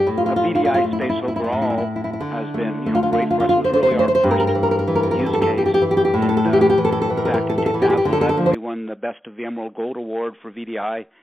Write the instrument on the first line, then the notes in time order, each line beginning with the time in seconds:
nylon-string guitar
0.07 A2
0.17 F4
0.26 F4
0.36 F4
0.55 F4
0.65 F4
0.74 F4
0.84 A3
0.93 E4
1.01 E4
1.09 E4
1.28 E4
1.36 E4
1.44 E4
1.52 A2
1.62 E4
1.70 E4
1.78 E4
1.96 E4
2.04 E4
2.13 E4
2.20 D3
2.54 A3
2.86 A3
2.95 F4
3.03 F4
3.13 F4
3.22 A3
3.30 F4
3.40 F4
3.49 F4
3.64 C5
3.73 C5
3.83 C5
3.91 A3
3.99 C5
4.08 C5
4.15 C5
4.24 G2
4.31 A#4
4.40 A#4
4.47 A#4
4.55 E3
4.63 A#4
4.71 A#4
4.79 A#4
4.87 E3
4.95 A#4
5.03 A#4
5.11 A#4
5.19 E3
5.26 A4
5.33 A4
5.42 A4
5.58 G4
5.66 G4
5.74 G4
5.82 E3
5.91 G4
5.97 G4
6.05 G4
6.14 A2
6.22 A4
6.29 A4
6.37 A4
6.45 E3
6.53 G4
6.61 G4
6.70 G4
6.78 E3
6.85 A4
6.92 A4
7.02 A4
7.10 E3
7.17 A#4
7.25 A#4
7.34 A#4
7.50 A4
7.58 A4
7.66 A4
7.74 E3
7.82 G4
7.90 G4
7.97 G4
8.05 D3
8.13 A4
8.21 A4
8.29 A4
8.37 F3
8.46 C5